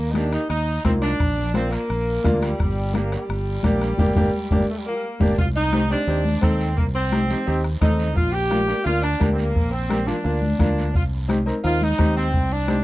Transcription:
Already playing: D#2
0.11 D#4, high conga
0.15 A#3 D4 D#4 G4, bombo rim, short guiro
0.33 D#4, bombo rim, short guiro
0.49 D#2 D#4, bombo rim, high conga, long guiro
0.84 C2 A#3 C4 D#4 F4, bombo low, bombo rim, high conga, short guiro
1.01 D4, bombo rim, short guiro
1.20 A#1, bombo low, bombo rim, high conga, long guiro
1.37 low conga
1.54 A#3 C4 D4 F4, bombo rim, high conga, short guiro
1.71 A#3, bombo rim, short guiro
1.89 A#1, bombo rim, high conga, long guiro
2.24 D2 A#3 D4 F4, bombo low, bombo rim, high conga, low conga, short guiro
2.41 G3, bombo rim, short guiro
2.60 G1, bombo low, bombo rim, high conga, long guiro
2.94 A#3 D4 G4, bombo rim, high conga, short guiro
3.12 G3, bombo rim, short guiro
3.29 G1, bombo rim, high conga, long guiro
3.63 A#1 A#3 D4 G4, bombo low, bombo rim, high conga, short guiro
3.81 bombo rim, short guiro
3.98 G1 A#3 D4 G4, bombo low, high conga, long guiro
4.16 G1 A#3 D4 G4, bombo low, high conga, long guiro
4.51 G1 A#3 D4 G4, bombo low, high conga, long guiro
4.68 A3
4.76 G3
4.86 F3 A#3
4.94 G3
5.20 G1 A#3 D4 G4, bombo low, high conga, long guiro
5.38 C2 F4, bombo low, long guiro
5.55 D#4
5.72 C4 D#4 G4, bombo rim, high conga, short guiro
5.90 C4 D4 D#4 G4, short guiro
6.07 D#2 C4 D#4 G4, long guiro
6.25 high conga
6.42 D#2 C4 D#4 A4, bombo low, bombo rim, high conga, short guiro
6.61 short guiro
6.77 C2 A#3, bombo low, long guiro
6.93 C4
7.12 C4 D#4 G4, bombo rim, high conga, short guiro
7.29 C4 D#4 G4, low conga, short guiro
7.47 D#2 C4 D#4 G4, long guiro
7.64 bombo rim
7.80 D#2 C4 D#4 A4, bombo low, bombo rim, high conga, low conga, short guiro
7.99 short guiro
8.15 A#1 F4, bombo low, long guiro
8.33 G4
8.50 A#3 D4 F4, bombo rim, high conga, short guiro
8.68 A#3 D4 G4, short guiro
8.85 D2 A#3 D4 F4, long guiro
9.02 D4, bombo rim
9.20 D2 A#3 D4 G4, bombo low, bombo rim, high conga, short guiro
9.33 C4
9.38 A#3, short guiro
9.56 A#1, bombo low, long guiro
9.71 C4
9.89 A#3 D4 G4, bombo rim, high conga, short guiro
10.07 A#3 D4 F4, low conga, short guiro
10.24 D2 A#3 D4 F4, long guiro
10.42 high conga
10.59 D2 A#3 D4 F4, bombo low, bombo rim, high conga, low conga, short guiro
10.78 short guiro
10.95 C2 F4, bombo low, long guiro
11.28 C4 D#4 G4, bombo rim, high conga, short guiro
11.46 C4 D#4 A#4, short guiro
11.64 D#2 C4 D#4 F4 A#4, long guiro
11.81 D#4, high conga
11.98 D#2 C4 D#4 G4, bombo low, bombo rim, high conga, short guiro
12.17 C4, short guiro
12.34 C2, bombo low, long guiro
12.50 D4
12.68 C4 D#4 G4, bombo rim, high conga, short guiro

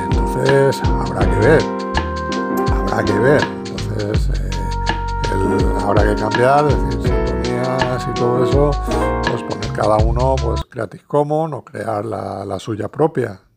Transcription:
Already playing: G3 C4 F4 A#4
0.09 G3 C4, kick
0.13 F4 A#4, closed hi-hat, shaker
0.46 cross-stick, shaker
0.72 shaker
0.82 F1 G3 C4, kick, closed hi-hat, shaker
0.87 F4 A#4
1.06 shaker
1.20 G#1 G3 C4, kick, shaker
1.25 F4 A#4
1.42 shaker
1.60 C5, closed hi-hat, shaker
1.79 shaker
1.94 D#2, cross-stick, shaker
2.16 shaker
2.29 G3 C4, closed hi-hat, shaker
2.34 F4 A#4
2.50 G3 C4
2.55 F4 G4
2.67 kick, shaker
2.87 shaker
3.02 G1 G3 C4
3.07 F4 A#4, closed hi-hat, shaker
3.39 cross-stick, shaker
3.65 shaker
3.77 G#1, closed hi-hat, shaker
3.99 shaker
4.14 F#1, kick, shaker
4.35 shaker
4.52 A#4, closed hi-hat, shaker
4.71 shaker
4.87 cross-stick, shaker
5.08 shaker
5.24 closed hi-hat, shaker
5.45 G#3 C#4
5.49 F#4 A#4
5.59 kick, shaker
5.79 shaker
5.94 G#3 C#4, kick
5.98 F#4 A#4, closed hi-hat, shaker
6.17 shaker
6.31 cross-stick, shaker
6.58 shaker
6.68 A#1 G#3 C#4, kick, closed hi-hat, shaker
6.73 F#4 A#4
6.91 shaker
7.05 B1 F#3 B3, kick, shaker
7.09 E4 A4
7.27 shaker
7.45 F#4, closed hi-hat, shaker
7.64 shaker
7.79 F#1, cross-stick, shaker
8.00 shaker
8.14 F#3 B3, closed hi-hat, shaker
8.19 E4 A4
8.35 F#3 B3
8.39 E4 F#4
8.51 G#1, kick, shaker
8.72 shaker
8.87 A#1 A#3 D#4, closed hi-hat, shaker
8.92 G#4 A#4
9.01 C5
9.23 cross-stick, shaker
9.50 shaker
9.63 C2, closed hi-hat, shaker
9.83 shaker
9.99 C#2, kick, shaker
10.19 shaker
10.37 E4, closed hi-hat, shaker
10.56 shaker

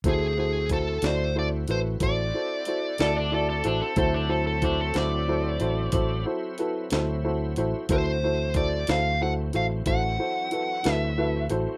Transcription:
0.04 D2 C4 E4 F#4 A4 C5, kick, closed hi-hat
0.09 G#4
0.37 E4 F#4 A4 C5
0.69 E4 F#4 A4 C5, kick, closed hi-hat
1.02 D2 E4 F#4 A4 D5, snare, closed hi-hat
1.06 C5
1.35 E4 F#4 A4 C5 D5
1.68 A1 E4 F#4 A4 B4 C5, closed hi-hat
2.00 A1 E4 F#4 A4 C5 D5, kick, closed hi-hat
2.34 E4 F#4 A4 C5
2.65 E4 F#4 A4 C5, closed hi-hat
2.98 D2 E4 F#4 A4 D5, snare, closed hi-hat
3.17 D4
3.31 E4 F#4 A4 D5
3.49 A4
3.64 A1 D4 E4 F#4 A4 C5, closed hi-hat
3.82 A4
3.96 D2 F#3 C4 E4 F#4 A4 C5, kick, closed hi-hat
4.14 D4
4.29 E4 F#4 A4 C5
4.47 A4
4.62 D4 E4 F#4 A4 C5, kick, closed hi-hat
4.81 A4
4.94 D2 E4 F#4 A4 C5, snare, closed hi-hat
4.98 D5
5.28 E4 F#4 A4 C5
5.60 A1 E4 F#4 A4 C5, closed hi-hat
5.92 A1 E4 F#4 A4 C5, kick, closed hi-hat
6.25 E4 F#4 A4 C5
6.58 E4 F#4 A4 B4, closed hi-hat
6.90 D2 E4 F#4 A4 C5, snare, closed hi-hat
7.24 E4 F#4 A4 C5
7.56 A1 E4 F#4 A4 C5, closed hi-hat
7.89 D2 E3 F#3 C4 E4 F#4 A4 C5, kick, closed hi-hat
8.23 E4 F#4 A4 C5
8.54 E4 F#4 A4 C5 D5, kick, closed hi-hat
8.87 D2 E4 F#4 A4 C5 F5, snare, closed hi-hat
9.21 E4 F#4 A4 C5 F#5
9.53 A1 E4 F#4 A4 C5 F5, closed hi-hat
9.86 A1 E4 F#4 A4 C5 F#5, kick, closed hi-hat
10.19 E4 F#4 A4 C5
10.51 E4 F#4 A4 B4, closed hi-hat
10.83 D2 E4 F#4 A4 B4, snare, closed hi-hat
10.93 E5
11.17 E4 F#4 A4 B4
11.49 A1 E4 F#4 A4 C5, closed hi-hat

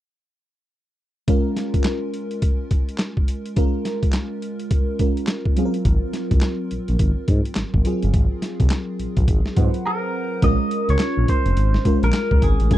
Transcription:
1.28 G#3 C#4 F4 A#4, kick, closed hi-hat
1.56 snare, closed hi-hat
1.74 kick, closed hi-hat
1.84 snare, clap, closed hi-hat
2.14 closed hi-hat
2.31 closed hi-hat
2.42 kick, closed hi-hat
2.71 kick, closed hi-hat
2.89 closed hi-hat
2.98 snare, clap, closed hi-hat
3.17 kick
3.28 closed hi-hat
3.46 closed hi-hat
3.56 G#3 C#4 F4 A#4, kick, closed hi-hat
3.85 snare, closed hi-hat
4.03 kick, closed hi-hat
4.13 snare, clap, closed hi-hat
4.42 closed hi-hat
4.59 closed hi-hat
4.71 kick, closed hi-hat
4.99 G#3 C#4 F4 A#4, kick, closed hi-hat
5.17 closed hi-hat
5.27 snare, clap, closed hi-hat
5.45 kick
5.56 F#3 C4 F4 G#4, closed hi-hat
5.65 A#4
5.74 closed hi-hat
5.85 G#1, kick, closed hi-hat
6.13 snare, closed hi-hat
6.31 C2, kick, closed hi-hat
6.41 snare, clap, closed hi-hat
6.71 A#1, closed hi-hat
6.88 A#1, closed hi-hat
6.99 G#1, kick, closed hi-hat
7.28 G#2, kick, closed hi-hat
7.45 closed hi-hat
7.55 G#1, snare, clap, closed hi-hat
7.74 G#1, kick
7.85 F#3 C4 F4 G#4, closed hi-hat
8.02 G1, closed hi-hat
8.14 G#1, kick, closed hi-hat
8.42 snare, closed hi-hat
8.60 C2, kick, closed hi-hat
8.70 snare, clap, closed hi-hat
8.99 A#1, closed hi-hat
9.17 A#1, kick, closed hi-hat
9.28 G#1, kick, closed hi-hat
9.46 snare
9.56 G#2 F#3 C4 F4 B4 F#5, kick, closed hi-hat
9.64 C5
9.74 closed hi-hat
9.86 A#4 A#5
10.42 A#1 G#3 C#4 F4 A#4 D#5, kick, closed hi-hat
10.71 closed hi-hat
10.89 C#2 C#5, closed hi-hat
10.99 snare, clap, closed hi-hat
11.17 A#1
11.28 C5, kick, closed hi-hat
11.46 F1, closed hi-hat
11.57 G#1, closed hi-hat
11.74 snare
11.85 G#3 C#4 F4 A#4, kick, closed hi-hat
12.03 A#1 A#4, closed hi-hat
12.13 snare, clap, closed hi-hat
12.31 C#2, kick
12.42 G#1 G#4, kick, closed hi-hat
12.60 A1, closed hi-hat
12.71 A#1 G#3 C#4 F4 G#4 A4, kick, closed hi-hat

